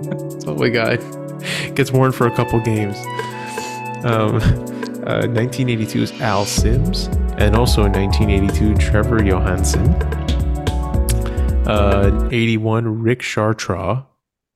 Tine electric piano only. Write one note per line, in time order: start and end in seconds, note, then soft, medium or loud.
0.00 2.16 D3 medium
0.00 2.17 D4 medium
0.00 2.18 E4 medium
0.05 2.19 F#4 medium
0.05 2.19 C#5 medium
2.18 4.07 A3 medium
2.18 4.08 E4 medium
2.18 4.09 F#4 medium
2.23 4.10 B4 medium
2.23 4.10 C#5 medium
4.10 6.25 B3 medium
4.10 6.26 F#4 medium
4.10 6.27 A4 medium
4.15 6.28 C#5 medium
4.15 6.29 D5 medium
6.57 7.24 F#3 medium
6.57 7.25 F#4 medium
6.57 7.25 G#4 medium
6.57 7.26 A4 medium
6.57 7.26 E5 medium
7.40 7.55 E5 medium
7.40 7.55 G#5 medium
7.56 7.67 F#5 medium
7.68 7.83 E5 medium
7.68 7.82 G#5 medium
7.83 7.94 F#5 medium
7.83 7.94 A5 medium
7.95 8.10 G#5 medium
7.95 8.10 B5 medium
8.11 8.37 A5 medium
8.11 8.36 C#6 medium
8.20 8.66 D#3 medium
8.20 8.67 D#4 medium
8.20 8.29 F#4 medium
8.20 8.68 D5 medium
8.20 8.68 F5 loud
8.29 8.70 G4 medium
8.75 8.98 D3 medium
8.75 8.99 D4 medium
8.75 8.99 F#4 medium
8.75 8.99 C#5 medium
8.75 9.00 E5 loud
9.02 9.15 D3 medium
9.02 9.16 D4 medium
9.02 9.16 F#4 medium
9.02 9.17 C#5 medium
9.02 9.17 E5 loud
9.18 10.05 E3 medium
9.18 10.05 D4 medium
9.18 10.06 F#4 medium
9.18 10.06 C#5 medium
9.18 9.26 F5 medium
9.28 10.10 F#5 loud
10.56 10.67 D5 medium
10.56 10.67 F#5 medium
10.67 10.82 F#5 medium
10.67 10.82 A5 medium
10.83 11.09 A5 medium
10.83 11.09 C#6 medium
10.93 11.61 A3 medium
10.93 11.61 E4 medium
10.93 11.62 F#4 medium
10.93 11.62 B4 medium
10.93 11.62 C#5 loud
11.75 12.30 A3 medium
11.75 12.30 E4 medium
11.75 12.31 F#4 medium
11.75 12.31 B4 medium
11.75 12.31 E5 loud
12.04 12.30 C#6 medium
12.04 12.29 E6 medium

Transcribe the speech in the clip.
Oh my god, gets worn for a couple games. Um, uh, 1982 is Al Sims, and also in 1982 Trevor Johansen. Uh, 81 Rick Chartraw.